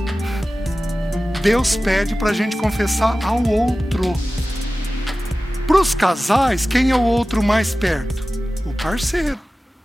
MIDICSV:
0, 0, Header, 1, 7, 480
1, 0, Start_track
1, 0, Key_signature, -1, "minor"
1, 0, Tempo, 465116
1, 441, Time_signature, 4, 2, 24, 8
1, 9637, End_track
2, 0, Start_track
2, 0, Title_t, "Pan flute"
2, 0, Program_c, 0, 75
2, 0, Note_on_c, 0, 81, 86
2, 171, Note_off_c, 0, 81, 0
2, 200, Note_on_c, 0, 79, 93
2, 428, Note_off_c, 0, 79, 0
2, 442, Note_on_c, 0, 74, 119
2, 1600, Note_off_c, 0, 74, 0
2, 1640, Note_on_c, 0, 76, 80
2, 2092, Note_off_c, 0, 76, 0
2, 2120, Note_on_c, 0, 77, 87
2, 2348, Note_off_c, 0, 77, 0
2, 2359, Note_on_c, 0, 79, 127
2, 3519, Note_off_c, 0, 79, 0
2, 3561, Note_on_c, 0, 76, 88
2, 3789, Note_off_c, 0, 76, 0
2, 3800, Note_on_c, 0, 74, 84
2, 4028, Note_off_c, 0, 74, 0
2, 4040, Note_on_c, 0, 72, 80
2, 4268, Note_off_c, 0, 72, 0
2, 9637, End_track
3, 0, Start_track
3, 0, Title_t, "Nylon-string guitar"
3, 0, Program_c, 1, 24
3, 0, Note_on_c, 1, 55, 63
3, 0, Note_on_c, 1, 67, 80
3, 414, Note_off_c, 1, 67, 0
3, 418, Note_off_c, 1, 55, 0
3, 441, Note_on_c, 1, 62, 101
3, 449, Note_on_c, 1, 74, 69
3, 665, Note_off_c, 1, 62, 0
3, 670, Note_off_c, 1, 74, 0
3, 684, Note_on_c, 1, 64, 74
3, 692, Note_on_c, 1, 52, 60
3, 1134, Note_off_c, 1, 64, 0
3, 1138, Note_off_c, 1, 52, 0
3, 1159, Note_on_c, 1, 65, 82
3, 1166, Note_on_c, 1, 53, 59
3, 1498, Note_off_c, 1, 65, 0
3, 1502, Note_off_c, 1, 53, 0
3, 1517, Note_on_c, 1, 67, 77
3, 1525, Note_on_c, 1, 55, 58
3, 1743, Note_off_c, 1, 67, 0
3, 1747, Note_off_c, 1, 55, 0
3, 1766, Note_on_c, 1, 69, 96
3, 1775, Note_on_c, 1, 57, 67
3, 1876, Note_off_c, 1, 69, 0
3, 1880, Note_off_c, 1, 57, 0
3, 1883, Note_on_c, 1, 67, 90
3, 1892, Note_on_c, 1, 55, 75
3, 2106, Note_off_c, 1, 67, 0
3, 2111, Note_off_c, 1, 55, 0
3, 2359, Note_on_c, 1, 69, 103
3, 2367, Note_on_c, 1, 57, 83
3, 3039, Note_off_c, 1, 69, 0
3, 3043, Note_off_c, 1, 57, 0
3, 3079, Note_on_c, 1, 70, 74
3, 3087, Note_on_c, 1, 58, 60
3, 3531, Note_off_c, 1, 70, 0
3, 3535, Note_off_c, 1, 58, 0
3, 3559, Note_on_c, 1, 69, 90
3, 3567, Note_on_c, 1, 57, 72
3, 3784, Note_off_c, 1, 69, 0
3, 3788, Note_off_c, 1, 57, 0
3, 3798, Note_on_c, 1, 67, 81
3, 3806, Note_on_c, 1, 55, 59
3, 4251, Note_off_c, 1, 67, 0
3, 4255, Note_off_c, 1, 55, 0
3, 9637, End_track
4, 0, Start_track
4, 0, Title_t, "Ambient pad"
4, 0, Program_c, 2, 92
4, 0, Note_on_c, 2, 55, 85
4, 0, Note_on_c, 2, 60, 95
4, 421, Note_off_c, 2, 55, 0
4, 421, Note_off_c, 2, 60, 0
4, 441, Note_on_c, 2, 50, 86
4, 441, Note_on_c, 2, 62, 94
4, 2342, Note_off_c, 2, 50, 0
4, 2342, Note_off_c, 2, 62, 0
4, 2360, Note_on_c, 2, 52, 88
4, 2360, Note_on_c, 2, 62, 97
4, 2361, Note_on_c, 2, 60, 79
4, 4262, Note_off_c, 2, 52, 0
4, 4262, Note_off_c, 2, 60, 0
4, 4262, Note_off_c, 2, 62, 0
4, 4281, Note_on_c, 2, 50, 84
4, 4282, Note_on_c, 2, 57, 76
4, 4282, Note_on_c, 2, 65, 92
4, 6182, Note_off_c, 2, 50, 0
4, 6182, Note_off_c, 2, 65, 0
4, 6201, Note_on_c, 2, 67, 74
4, 6201, Note_on_c, 2, 72, 94
4, 8102, Note_off_c, 2, 67, 0
4, 8102, Note_off_c, 2, 72, 0
4, 8121, Note_on_c, 2, 50, 83
4, 8121, Note_on_c, 2, 65, 93
4, 9637, Note_off_c, 2, 50, 0
4, 9637, Note_off_c, 2, 57, 0
4, 9637, Note_off_c, 2, 65, 0
4, 9637, End_track
5, 0, Start_track
5, 0, Title_t, "808-style bass"
5, 0, Program_c, 3, 38
5, 80, Note_on_c, 3, 40, 103
5, 261, Note_on_c, 3, 33, 104
5, 276, Note_off_c, 3, 40, 0
5, 432, Note_off_c, 3, 33, 0
5, 441, Note_on_c, 3, 26, 111
5, 671, Note_off_c, 3, 26, 0
5, 681, Note_on_c, 3, 26, 108
5, 1161, Note_on_c, 3, 33, 97
5, 1176, Note_off_c, 3, 26, 0
5, 1401, Note_on_c, 3, 26, 101
5, 1416, Note_off_c, 3, 33, 0
5, 1629, Note_off_c, 3, 26, 0
5, 1641, Note_on_c, 3, 26, 106
5, 2332, Note_off_c, 3, 26, 0
5, 2720, Note_on_c, 3, 36, 105
5, 2836, Note_off_c, 3, 36, 0
5, 2841, Note_on_c, 3, 36, 107
5, 3532, Note_off_c, 3, 36, 0
5, 3561, Note_on_c, 3, 36, 108
5, 3791, Note_off_c, 3, 36, 0
5, 3801, Note_on_c, 3, 36, 110
5, 3916, Note_off_c, 3, 36, 0
5, 3920, Note_on_c, 3, 36, 102
5, 4036, Note_off_c, 3, 36, 0
5, 4041, Note_on_c, 3, 36, 105
5, 4271, Note_off_c, 3, 36, 0
5, 4281, Note_on_c, 3, 26, 111
5, 4511, Note_off_c, 3, 26, 0
5, 4521, Note_on_c, 3, 26, 101
5, 5442, Note_off_c, 3, 26, 0
5, 5481, Note_on_c, 3, 26, 104
5, 6172, Note_off_c, 3, 26, 0
5, 6560, Note_on_c, 3, 33, 100
5, 6676, Note_off_c, 3, 33, 0
5, 6680, Note_on_c, 3, 33, 107
5, 7372, Note_off_c, 3, 33, 0
5, 7401, Note_on_c, 3, 33, 109
5, 7760, Note_on_c, 3, 40, 100
5, 7776, Note_off_c, 3, 33, 0
5, 7940, Note_on_c, 3, 33, 102
5, 7956, Note_off_c, 3, 40, 0
5, 8112, Note_off_c, 3, 33, 0
5, 8120, Note_on_c, 3, 26, 110
5, 8351, Note_off_c, 3, 26, 0
5, 8360, Note_on_c, 3, 26, 106
5, 8841, Note_on_c, 3, 33, 96
5, 8856, Note_off_c, 3, 26, 0
5, 9081, Note_on_c, 3, 26, 97
5, 9096, Note_off_c, 3, 33, 0
5, 9309, Note_off_c, 3, 26, 0
5, 9321, Note_on_c, 3, 26, 106
5, 9637, Note_off_c, 3, 26, 0
5, 9637, End_track
6, 0, Start_track
6, 0, Title_t, "Downlifter"
6, 0, Program_c, 4, 103
6, 4281, Note_on_c, 4, 60, 86
6, 8121, Note_off_c, 4, 60, 0
6, 9637, End_track
7, 0, Start_track
7, 0, Title_t, "Drums"
7, 81, Note_on_c, 9, 39, 67
7, 184, Note_off_c, 9, 39, 0
7, 201, Note_on_c, 9, 42, 74
7, 304, Note_off_c, 9, 42, 0
7, 441, Note_on_c, 9, 36, 127
7, 441, Note_on_c, 9, 42, 84
7, 544, Note_off_c, 9, 36, 0
7, 544, Note_off_c, 9, 42, 0
7, 681, Note_on_c, 9, 36, 93
7, 681, Note_on_c, 9, 42, 68
7, 681, Note_on_c, 9, 46, 88
7, 741, Note_off_c, 9, 42, 0
7, 741, Note_on_c, 9, 42, 69
7, 784, Note_off_c, 9, 36, 0
7, 784, Note_off_c, 9, 46, 0
7, 801, Note_off_c, 9, 42, 0
7, 801, Note_on_c, 9, 42, 69
7, 861, Note_off_c, 9, 42, 0
7, 861, Note_on_c, 9, 42, 68
7, 921, Note_off_c, 9, 42, 0
7, 921, Note_on_c, 9, 42, 82
7, 1024, Note_off_c, 9, 42, 0
7, 1161, Note_on_c, 9, 42, 80
7, 1264, Note_off_c, 9, 42, 0
7, 1401, Note_on_c, 9, 39, 123
7, 1401, Note_on_c, 9, 42, 45
7, 1461, Note_off_c, 9, 42, 0
7, 1461, Note_on_c, 9, 42, 57
7, 1504, Note_off_c, 9, 39, 0
7, 1520, Note_off_c, 9, 42, 0
7, 1520, Note_on_c, 9, 42, 64
7, 1580, Note_off_c, 9, 42, 0
7, 1580, Note_on_c, 9, 42, 73
7, 1640, Note_off_c, 9, 42, 0
7, 1640, Note_on_c, 9, 42, 78
7, 1641, Note_on_c, 9, 36, 90
7, 1743, Note_off_c, 9, 42, 0
7, 1744, Note_off_c, 9, 36, 0
7, 1880, Note_on_c, 9, 42, 69
7, 1984, Note_off_c, 9, 42, 0
7, 2120, Note_on_c, 9, 42, 68
7, 2224, Note_off_c, 9, 42, 0
7, 2360, Note_on_c, 9, 42, 88
7, 2464, Note_off_c, 9, 42, 0
7, 2601, Note_on_c, 9, 42, 50
7, 2601, Note_on_c, 9, 46, 89
7, 2660, Note_off_c, 9, 42, 0
7, 2660, Note_on_c, 9, 42, 62
7, 2704, Note_off_c, 9, 46, 0
7, 2720, Note_off_c, 9, 42, 0
7, 2720, Note_on_c, 9, 36, 103
7, 2720, Note_on_c, 9, 42, 71
7, 2781, Note_off_c, 9, 42, 0
7, 2781, Note_on_c, 9, 42, 80
7, 2823, Note_off_c, 9, 36, 0
7, 2841, Note_off_c, 9, 42, 0
7, 2841, Note_on_c, 9, 42, 84
7, 2944, Note_off_c, 9, 42, 0
7, 3081, Note_on_c, 9, 42, 86
7, 3184, Note_off_c, 9, 42, 0
7, 3321, Note_on_c, 9, 39, 124
7, 3321, Note_on_c, 9, 42, 62
7, 3401, Note_off_c, 9, 42, 0
7, 3401, Note_on_c, 9, 42, 61
7, 3425, Note_off_c, 9, 39, 0
7, 3481, Note_off_c, 9, 42, 0
7, 3481, Note_on_c, 9, 42, 60
7, 3560, Note_off_c, 9, 42, 0
7, 3560, Note_on_c, 9, 42, 77
7, 3561, Note_on_c, 9, 36, 91
7, 3664, Note_off_c, 9, 36, 0
7, 3664, Note_off_c, 9, 42, 0
7, 3681, Note_on_c, 9, 42, 47
7, 3784, Note_off_c, 9, 42, 0
7, 3800, Note_on_c, 9, 42, 68
7, 3801, Note_on_c, 9, 36, 66
7, 3903, Note_off_c, 9, 42, 0
7, 3904, Note_off_c, 9, 36, 0
7, 3921, Note_on_c, 9, 36, 67
7, 4024, Note_off_c, 9, 36, 0
7, 4040, Note_on_c, 9, 42, 77
7, 4041, Note_on_c, 9, 36, 98
7, 4144, Note_off_c, 9, 36, 0
7, 4144, Note_off_c, 9, 42, 0
7, 4160, Note_on_c, 9, 38, 101
7, 4264, Note_off_c, 9, 38, 0
7, 4281, Note_on_c, 9, 36, 119
7, 4281, Note_on_c, 9, 42, 84
7, 4384, Note_off_c, 9, 36, 0
7, 4384, Note_off_c, 9, 42, 0
7, 4520, Note_on_c, 9, 42, 67
7, 4520, Note_on_c, 9, 46, 83
7, 4521, Note_on_c, 9, 36, 93
7, 4581, Note_off_c, 9, 42, 0
7, 4581, Note_on_c, 9, 42, 65
7, 4624, Note_off_c, 9, 36, 0
7, 4624, Note_off_c, 9, 46, 0
7, 4641, Note_off_c, 9, 42, 0
7, 4641, Note_on_c, 9, 42, 64
7, 4701, Note_off_c, 9, 42, 0
7, 4701, Note_on_c, 9, 42, 63
7, 4761, Note_off_c, 9, 42, 0
7, 4761, Note_on_c, 9, 42, 80
7, 4864, Note_off_c, 9, 42, 0
7, 5001, Note_on_c, 9, 42, 81
7, 5104, Note_off_c, 9, 42, 0
7, 5240, Note_on_c, 9, 42, 42
7, 5241, Note_on_c, 9, 39, 120
7, 5301, Note_off_c, 9, 42, 0
7, 5301, Note_on_c, 9, 42, 54
7, 5344, Note_off_c, 9, 39, 0
7, 5361, Note_off_c, 9, 42, 0
7, 5361, Note_on_c, 9, 42, 64
7, 5421, Note_off_c, 9, 42, 0
7, 5421, Note_on_c, 9, 42, 70
7, 5480, Note_off_c, 9, 42, 0
7, 5480, Note_on_c, 9, 42, 77
7, 5481, Note_on_c, 9, 36, 87
7, 5584, Note_off_c, 9, 36, 0
7, 5584, Note_off_c, 9, 42, 0
7, 5720, Note_on_c, 9, 42, 69
7, 5824, Note_off_c, 9, 42, 0
7, 5960, Note_on_c, 9, 42, 67
7, 6064, Note_off_c, 9, 42, 0
7, 6201, Note_on_c, 9, 42, 80
7, 6304, Note_off_c, 9, 42, 0
7, 6440, Note_on_c, 9, 42, 48
7, 6440, Note_on_c, 9, 46, 82
7, 6500, Note_off_c, 9, 42, 0
7, 6500, Note_on_c, 9, 42, 62
7, 6544, Note_off_c, 9, 46, 0
7, 6560, Note_off_c, 9, 42, 0
7, 6560, Note_on_c, 9, 36, 97
7, 6560, Note_on_c, 9, 42, 69
7, 6620, Note_off_c, 9, 42, 0
7, 6620, Note_on_c, 9, 42, 77
7, 6663, Note_off_c, 9, 36, 0
7, 6681, Note_off_c, 9, 42, 0
7, 6681, Note_on_c, 9, 42, 82
7, 6784, Note_off_c, 9, 42, 0
7, 6920, Note_on_c, 9, 42, 78
7, 7024, Note_off_c, 9, 42, 0
7, 7160, Note_on_c, 9, 42, 70
7, 7161, Note_on_c, 9, 39, 115
7, 7264, Note_off_c, 9, 39, 0
7, 7264, Note_off_c, 9, 42, 0
7, 7400, Note_on_c, 9, 42, 47
7, 7401, Note_on_c, 9, 36, 87
7, 7460, Note_off_c, 9, 42, 0
7, 7460, Note_on_c, 9, 42, 56
7, 7504, Note_off_c, 9, 36, 0
7, 7520, Note_off_c, 9, 42, 0
7, 7520, Note_on_c, 9, 42, 70
7, 7580, Note_off_c, 9, 42, 0
7, 7580, Note_on_c, 9, 42, 78
7, 7640, Note_off_c, 9, 42, 0
7, 7640, Note_on_c, 9, 42, 68
7, 7743, Note_off_c, 9, 42, 0
7, 7760, Note_on_c, 9, 39, 65
7, 7863, Note_off_c, 9, 39, 0
7, 7880, Note_on_c, 9, 42, 74
7, 7983, Note_off_c, 9, 42, 0
7, 8120, Note_on_c, 9, 36, 123
7, 8120, Note_on_c, 9, 42, 83
7, 8223, Note_off_c, 9, 36, 0
7, 8223, Note_off_c, 9, 42, 0
7, 8360, Note_on_c, 9, 42, 68
7, 8360, Note_on_c, 9, 46, 82
7, 8361, Note_on_c, 9, 36, 93
7, 8420, Note_off_c, 9, 42, 0
7, 8420, Note_on_c, 9, 42, 68
7, 8463, Note_off_c, 9, 46, 0
7, 8464, Note_off_c, 9, 36, 0
7, 8480, Note_off_c, 9, 42, 0
7, 8480, Note_on_c, 9, 42, 64
7, 8541, Note_off_c, 9, 42, 0
7, 8541, Note_on_c, 9, 42, 68
7, 8600, Note_off_c, 9, 42, 0
7, 8600, Note_on_c, 9, 42, 81
7, 8704, Note_off_c, 9, 42, 0
7, 8841, Note_on_c, 9, 42, 81
7, 8944, Note_off_c, 9, 42, 0
7, 9081, Note_on_c, 9, 39, 122
7, 9081, Note_on_c, 9, 42, 44
7, 9141, Note_off_c, 9, 42, 0
7, 9141, Note_on_c, 9, 42, 53
7, 9184, Note_off_c, 9, 39, 0
7, 9201, Note_off_c, 9, 42, 0
7, 9201, Note_on_c, 9, 42, 64
7, 9261, Note_off_c, 9, 42, 0
7, 9261, Note_on_c, 9, 42, 73
7, 9321, Note_off_c, 9, 42, 0
7, 9321, Note_on_c, 9, 36, 87
7, 9321, Note_on_c, 9, 42, 75
7, 9424, Note_off_c, 9, 36, 0
7, 9424, Note_off_c, 9, 42, 0
7, 9561, Note_on_c, 9, 42, 68
7, 9637, Note_off_c, 9, 42, 0
7, 9637, End_track
0, 0, End_of_file